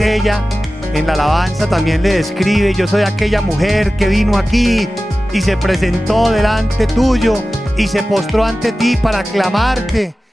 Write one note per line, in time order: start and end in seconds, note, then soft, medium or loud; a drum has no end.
0.00 1.22 G#1 medium
0.00 0.30 D#3 medium
0.00 0.69 F#3 loud
0.00 0.50 G#3 medium
0.00 0.38 B3 medium
0.00 1.27 C#4 medium
0.00 0.19 G#4 loud
0.00 kick loud
0.00 shaker soft
0.19 1.14 G#4 medium
0.19 darbuka tek medium
0.19 low woodblock medium
0.19 shaker soft
0.32 1.59 A#3 loud
0.32 darbuka ka soft
0.32 shaker medium
0.51 0.69 G#3 loud
0.51 open hi-hat soft
0.51 shaker soft
0.64 1.77 D#3 loud
0.64 finger snap medium
0.64 kick loud
0.64 shaker soft
0.82 1.80 F#3 loud
0.82 open hi-hat soft
0.82 darbuka ka medium
0.82 darbuka tek medium
0.82 shaker soft
0.96 1.80 G#3 medium
0.96 low woodblock medium
0.96 shaker medium
1.15 1.46 G#4 loud
1.15 open hi-hat medium
1.15 shaker soft
1.27 2.17 G#1 medium
1.27 2.54 C#4 medium
1.27 kick loud
1.27 shaker soft
1.46 2.41 G#4 medium
1.46 open hi-hat soft
1.46 darbuka dum medium
1.46 shaker soft
1.59 3.52 A#3 loud
1.59 darbuka tek medium
1.59 shaker medium
1.78 3.88 D#3 loud
1.78 open hi-hat soft
1.78 darbuka ka soft
1.78 low woodblock medium
1.78 shaker soft
1.91 2.87 D#4 medium
1.91 kick loud
1.91 shaker soft
2.10 3.88 F#3 loud
2.10 open hi-hat soft
2.10 darbuka tek medium
2.10 shaker soft
2.23 3.04 G#3 medium
2.23 darbuka tek medium
2.23 shaker medium
2.42 2.73 G#4 loud
2.42 open hi-hat medium
2.42 darbuka ka soft
2.42 darbuka dum medium
2.42 shaker soft
2.55 3.18 G#2 medium
2.55 4.29 C#4 medium
2.55 kick loud
2.55 darbuka tek medium
2.55 low woodblock medium
2.55 shaker soft
2.74 4.10 G#4 medium
2.74 open hi-hat soft
2.74 darbuka ka soft
2.74 shaker soft
2.87 3.18 D#4 medium
2.87 shaker medium
3.05 3.36 G#3 medium
3.05 open hi-hat medium
3.05 shaker soft
3.19 3.61 F#1 medium
3.19 3.50 D#4 medium
3.19 finger snap medium
3.19 kick loud
3.19 shaker soft
3.37 3.69 G#3 medium
3.37 open hi-hat soft
3.37 low woodblock medium
3.37 shaker soft
3.50 5.13 D#4 medium
3.50 shaker medium
3.69 3.79 F#1 loud
3.69 3.82 G#3 medium
3.69 open hi-hat medium
3.69 darbuka ka medium
3.69 shaker soft
3.83 4.73 F#1 loud
3.83 4.32 G#3 medium
3.83 kick loud
3.83 shaker soft
4.01 4.64 F#3 medium
4.01 open hi-hat soft
4.01 low woodblock medium
4.01 shaker soft
4.15 5.42 A#3 medium
4.15 shaker medium
4.33 4.45 G#3 loud
4.33 open hi-hat soft
4.33 darbuka ka soft
4.33 shaker soft
4.47 4.77 G#3 medium
4.47 kick loud
4.47 shaker soft
4.65 5.79 F#3 medium
4.65 open hi-hat soft
4.65 darbuka tek medium
4.65 shaker soft
4.78 5.60 G#3 medium
4.78 finger snap medium
4.78 darbuka tek medium
4.78 low woodblock medium
4.78 shaker medium
4.97 5.29 G#4 loud
4.97 open hi-hat medium
4.97 darbuka ka medium
4.97 shaker soft
5.11 6.38 C#4 medium
5.11 kick loud
5.11 shaker soft
5.29 6.25 G#4 medium
5.29 darbuka tek medium
5.29 shaker soft
5.42 5.67 A#1 loud
5.42 6.70 A#3 loud
5.42 darbuka ka soft
5.42 shaker medium
5.61 5.79 G#3 loud
5.61 open hi-hat medium
5.61 low woodblock medium
5.61 shaker soft
5.74 6.32 F#1 medium
5.74 6.88 D#3 loud
5.74 finger snap medium
5.74 kick loud
5.74 shaker soft
5.93 6.91 F#3 loud
5.93 open hi-hat soft
5.93 darbuka ka medium
5.93 darbuka tek medium
5.93 shaker soft
6.06 6.91 G#3 medium
6.06 shaker medium
6.25 6.57 G#4 loud
6.25 open hi-hat medium
6.25 shaker soft
6.38 7.28 F#1 loud
6.38 7.66 C#4 medium
6.38 kick loud
6.38 low woodblock medium
6.38 shaker soft
6.57 7.53 G#4 medium
6.57 open hi-hat soft
6.57 shaker soft
6.70 8.29 A#3 medium
6.70 darbuka tek medium
6.70 shaker medium
6.89 8.15 D#3 loud
6.89 open hi-hat medium
6.89 darbuka ka medium
6.89 shaker soft
7.02 8.64 D#4 medium
7.02 kick loud
7.02 shaker soft
7.21 8.19 F#3 loud
7.21 open hi-hat soft
7.21 darbuka tek medium
7.21 low woodblock medium
7.21 shaker soft
7.35 7.96 G#3 medium
7.35 darbuka tek medium
7.35 shaker medium
7.53 7.84 G#4 loud
7.53 open hi-hat medium
7.53 darbuka ka soft
7.53 darbuka dum medium
7.53 shaker soft
7.66 9.40 C#4 medium
7.66 kick loud
7.66 darbuka tek medium
7.66 shaker soft
7.85 8.80 G#4 medium
7.85 darbuka ka soft
7.85 shaker soft
7.98 8.19 G#3 loud
7.98 low woodblock medium
7.98 shaker medium
8.16 8.98 D#3 loud
8.16 open hi-hat medium
8.16 shaker soft
8.29 9.31 A#3 medium
8.29 finger snap medium
8.29 kick loud
8.29 shaker soft
8.48 9.18 F#4 medium
8.48 open hi-hat soft
8.48 shaker soft
8.61 8.93 G#3 medium
8.61 shaker medium
8.80 9.98 G#4 medium
8.80 open hi-hat medium
8.80 darbuka ka medium
8.80 low woodblock medium
8.80 shaker soft
8.93 9.43 G#3 medium
8.93 kick loud
8.93 shaker soft
9.12 9.75 F3 medium
9.12 open hi-hat soft
9.12 shaker soft
9.25 9.98 B3 medium
9.25 shaker medium
9.44 9.57 G#3 loud
9.44 open hi-hat medium
9.44 darbuka ka medium
9.44 shaker soft
9.57 9.88 G#3 medium
9.57 kick loud
9.57 low woodblock medium
9.57 shaker soft
9.76 9.98 F3 loud
9.76 open hi-hat soft
9.76 darbuka tek medium
9.76 shaker soft
9.88 9.98 C#2 medium
9.88 9.98 G#3 medium
9.88 finger snap medium
9.88 darbuka tek medium
9.88 shaker medium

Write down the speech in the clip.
ella en la alabanza también le describe, yo soy aquella mujer que vino aquí y se presentó delante tuyo y se postró ante ti para clamarte,